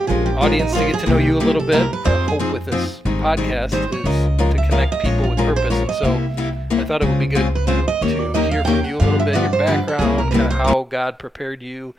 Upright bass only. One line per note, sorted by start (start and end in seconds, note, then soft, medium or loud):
0.09 0.88 A#1 medium
1.07 1.86 C2 medium
2.06 2.86 F2 medium
3.05 3.85 G#1 medium
4.04 4.84 C#2 medium
5.04 5.83 A#1 medium
6.02 6.82 C2 medium
7.02 7.81 C#2 medium
8.01 8.81 D#2 medium
9.01 9.80 G2 medium
9.99 10.73 C2 medium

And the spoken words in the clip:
audience to get to know you a little bit. Our hope with this podcast is to connect people with purpose, and so I thought it would be good to hear from you a little bit, your background, kind of how God prepared you